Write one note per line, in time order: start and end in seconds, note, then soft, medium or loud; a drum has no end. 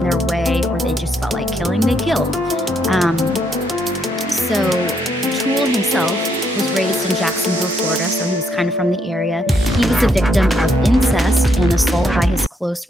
0.00 1.13 C2 medium
0.00 1.28 A3 medium
0.00 0.11 C4 medium
0.00 1.28 C4 medium
0.00 1.28 B4 medium
0.00 riser medium
0.12 0.28 A3 medium
0.12 closed hi-hat medium
0.12 cabasa medium
0.20 closed hi-hat soft
0.29 kick loud
0.29 closed hi-hat medium
0.46 0.56 C4 medium
0.46 closed hi-hat medium
0.46 cabasa medium
0.54 cabasa soft
0.63 0.69 A3 loud
0.63 kick medium
0.63 closed hi-hat medium
0.80 0.91 B3 medium
0.80 closed hi-hat medium
0.80 cabasa medium
0.88 cabasa soft
0.97 kick medium
0.97 closed hi-hat medium
1.14 1.30 B1 medium
1.14 closed hi-hat medium
1.14 cabasa medium
1.22 closed hi-hat soft
1.31 1.64 G1 medium
1.31 6.72 G3 medium
1.31 1.47 A3 medium
1.31 4.01 D4 medium
1.31 4.01 C5 medium
1.31 kick loud
1.31 closed hi-hat medium
1.48 closed hi-hat medium
1.48 cabasa medium
1.57 closed hi-hat soft
1.65 1.98 G2 loud
1.65 1.76 B3 medium
1.65 kick loud
1.65 closed hi-hat medium
1.82 1.93 C4 medium
1.82 closed hi-hat medium
1.82 cabasa medium
1.91 cabasa soft
1.99 2.49 G1 loud
1.99 2.06 A3 medium
1.99 kick loud
1.99 closed hi-hat medium
2.16 2.27 B3 medium
2.16 closed hi-hat medium
2.16 cabasa medium
2.25 cabasa soft
2.33 2.49 F4 loud
2.33 kick medium
2.33 closed hi-hat medium
2.50 2.61 E4 medium
2.50 closed hi-hat medium
2.50 cabasa medium
2.59 closed hi-hat soft
2.67 2.83 F1 loud
2.67 2.83 C4 medium
2.67 kick loud
2.67 closed hi-hat medium
2.76 closed hi-hat soft
2.84 3.00 F1 loud
2.84 3.00 A3 medium
2.84 closed hi-hat medium
2.84 cabasa medium
2.93 closed hi-hat soft
3.01 3.85 G1 loud
3.01 kick loud
3.01 closed hi-hat medium
3.18 3.29 C4 medium
3.18 closed hi-hat medium
3.18 cabasa medium
3.27 cabasa soft
3.35 3.42 A3 loud
3.35 kick loud
3.35 closed hi-hat medium
3.52 3.63 B3 medium
3.52 closed hi-hat medium
3.52 cabasa medium
3.61 cabasa soft
3.70 3.86 F4 loud
3.70 kick loud
3.70 closed hi-hat medium
3.78 closed hi-hat soft
3.87 4.02 G1 loud
3.87 closed hi-hat medium
3.87 cabasa medium
3.95 closed hi-hat soft
4.04 4.36 F1 medium
4.04 4.20 A3 medium
4.04 9.45 F4 medium
4.04 6.74 A4 medium
4.04 kick loud
4.04 closed hi-hat medium
4.21 closed hi-hat medium
4.21 cabasa medium
4.29 closed hi-hat soft
4.38 4.71 F2 loud
4.38 4.49 B3 medium
4.38 kick loud
4.38 closed hi-hat medium
4.55 4.66 C4 medium
4.55 closed hi-hat medium
4.55 cabasa medium
4.63 cabasa soft
4.72 5.22 F1 loud
4.72 4.88 A3 medium
4.72 kick loud
4.72 closed hi-hat medium
4.89 closed hi-hat medium
4.89 cabasa medium
4.97 cabasa soft
5.06 5.17 B3 medium
5.06 kick loud
5.06 closed hi-hat medium
5.23 6.58 A1 medium
5.23 5.34 C4 medium
5.23 closed hi-hat medium
5.23 cabasa medium
5.32 closed hi-hat soft
5.40 5.56 A3 medium
5.40 kick loud
5.40 closed hi-hat medium
5.57 closed hi-hat medium
5.57 cabasa medium
5.66 closed hi-hat soft
5.74 5.85 B3 medium
5.74 kick loud
5.74 closed hi-hat medium
5.91 6.02 C4 medium
5.91 closed hi-hat medium
5.91 cabasa medium
6.00 cabasa soft
6.08 6.24 A3 medium
6.08 kick loud
6.08 closed hi-hat medium
6.25 closed hi-hat medium
6.25 cabasa medium
6.34 cabasa soft
6.42 6.53 B3 medium
6.42 kick loud
6.42 closed hi-hat medium
6.59 6.75 G1 loud
6.59 6.70 C4 medium
6.59 closed hi-hat medium
6.59 cabasa medium
6.68 closed hi-hat soft
6.76 7.09 D2 medium
6.76 6.92 A3 medium
6.76 9.46 A3 medium
6.76 9.46 D5 medium
6.76 kick loud
6.76 closed hi-hat loud
6.93 kick loud
6.93 closed hi-hat medium
6.93 cabasa medium
7.02 closed hi-hat soft
7.10 7.43 D2 loud
7.10 7.27 A3 medium
7.10 kick loud
7.10 closed hi-hat loud
7.28 kick loud
7.28 closed hi-hat medium
7.28 cabasa medium
7.36 cabasa soft
7.45 7.94 D2 loud
7.45 7.61 A3 medium
7.45 kick loud
7.45 closed hi-hat loud
7.62 kick loud
7.62 closed hi-hat medium
7.62 cabasa medium
7.70 cabasa soft
7.79 7.95 A3 medium
7.79 kick loud
7.79 closed hi-hat medium
7.96 kick loud
7.96 closed hi-hat medium
7.96 cabasa medium
8.04 closed hi-hat soft
9.49 9.82 A1 medium
9.49 12.19 A3 medium
9.49 12.19 C4 medium
9.49 12.19 B4 medium
9.49 kick loud
9.49 closed hi-hat medium
9.49 closed hi-hat loud
9.49 crash loud
9.49 impact medium
9.66 snare soft
9.66 closed hi-hat medium
9.66 cabasa medium
9.75 kick medium
9.75 snare medium
9.83 10.16 A1 loud
9.83 snare loud
9.83 closed hi-hat medium
9.83 closed hi-hat loud
10.00 closed hi-hat medium
10.00 cabasa medium
10.09 kick loud
10.09 snare soft
10.09 cabasa soft
10.17 10.67 A1 loud
10.17 closed hi-hat medium
10.17 closed hi-hat loud
10.26 closed hi-hat soft
10.34 kick loud
10.34 closed hi-hat medium
10.34 cabasa medium
10.43 closed hi-hat soft
10.43 cabasa soft
10.51 snare loud
10.51 closed hi-hat medium
10.51 closed hi-hat loud
10.60 closed hi-hat soft
10.68 12.03 C2 medium
10.68 snare soft
10.68 closed hi-hat medium
10.68 cabasa medium
10.86 kick loud
10.86 closed hi-hat medium
10.86 closed hi-hat loud
10.94 snare medium
11.03 snare soft
11.03 closed hi-hat medium
11.03 cabasa medium
11.11 kick medium
11.11 snare soft
11.20 snare loud
11.20 closed hi-hat medium
11.37 snare medium
11.37 closed hi-hat medium
11.37 open hi-hat medium
11.37 cabasa medium
11.45 kick loud
11.45 snare soft
11.45 cabasa soft
11.54 closed hi-hat loud
11.54 closed hi-hat medium
11.62 snare soft
11.71 kick loud
11.71 closed hi-hat medium
11.71 cabasa medium
11.79 cabasa soft
11.88 snare loud
11.88 closed hi-hat medium
11.96 kick medium
11.96 closed hi-hat soft
12.05 12.21 B1 medium
12.05 snare loud
12.05 snare soft
12.05 closed hi-hat medium
12.05 cabasa medium
12.22 12.46 G1 loud
12.22 12.46 G3 medium
12.22 12.46 D4 medium
12.22 12.46 C5 medium
12.22 kick loud
12.22 closed hi-hat medium
12.39 snare soft
12.39 closed hi-hat medium
12.39 cabasa medium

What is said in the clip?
their way or they just felt like killing, they killed. Um, so Toole himself was raised in Jacksonville, Florida, so he was kind of from the area. He was a victim of incest and assault by his close